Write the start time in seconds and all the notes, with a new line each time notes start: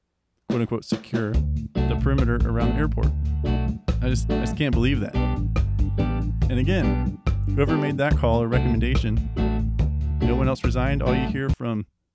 0.50 snare
0.92 snare
1.14 snare
1.34 D2, kick, closed hi-hat, low conga
1.55 D2 A2, closed hi-hat
1.75 C2 F#3 A3 D4 F#4, closed hi-hat
1.97 B1 D2 A2, closed hi-hat
2.18 A1, kick, cross-stick, closed hi-hat
2.39 D2 A2, kick, closed hi-hat
2.59 A1 F#3 A3 D4 F#4, closed hi-hat, high conga, low conga
2.81 D2 A2, closed hi-hat
3.03 D2, kick, closed hi-hat, low conga
3.22 D2 A2, closed hi-hat
3.44 B1 F#3 A3 D4 F#4, closed hi-hat
3.66 D2 A2, closed hi-hat, high conga
3.88 A1, kick, cross-stick, closed hi-hat, high conga
4.08 D2 A2, closed hi-hat
4.29 F#3 A3 D4 F#4, closed hi-hat
4.51 D2 A2, closed hi-hat, high conga
4.73 G1, kick, closed hi-hat, low conga
4.93 G2 D3, closed hi-hat
5.14 B1 G3 B3 D4 G4, closed hi-hat
5.36 A1 G2 D3, closed hi-hat
5.56 G1, kick, cross-stick, closed hi-hat
5.78 G2 D3, kick, closed hi-hat
5.98 A1 G3 B3 D4 G4, closed hi-hat, low conga
6.19 G2 D3, closed hi-hat
6.42 G1, kick, closed hi-hat, low conga
6.62 G2 D3, closed hi-hat
6.82 B1 G3 B3 D4 G4, closed hi-hat
7.05 G2 D3, closed hi-hat, high conga
7.27 G1, kick, cross-stick, closed hi-hat, high conga
7.47 G2 D3, closed hi-hat
7.67 G3 B3 D4 G4, closed hi-hat
7.88 G2 D3, closed hi-hat, high conga
8.11 D2, kick, closed hi-hat, low conga
8.31 D2 A2, closed hi-hat
8.51 C2 F#3 A3 D4 F#4, closed hi-hat
8.74 B1 D2 A2, closed hi-hat
8.95 A1, kick, cross-stick, closed hi-hat
9.16 D2 A2, kick, closed hi-hat
9.36 A1 F#3 A3 D4 F#4, closed hi-hat, high conga, low conga
9.58 D2 A2, closed hi-hat
9.79 D2, kick, closed hi-hat, low conga
10.00 D2 A2, closed hi-hat
10.21 B1 F#3 A3 D4 F#4, closed hi-hat
10.44 D2 A2, closed hi-hat, high conga
10.63 A1, kick, cross-stick, closed hi-hat, high conga
10.86 D2 A2, closed hi-hat
11.06 F#3 A3 D4 F#4, closed hi-hat
11.29 D2 A2, closed hi-hat, high conga
11.49 G1, kick, closed hi-hat, low conga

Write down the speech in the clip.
quote unquote, secure the perimeter around the airport. I just, I just can't believe that. And again, whoever made that call or recommendation, no one else resigned. All you hear from,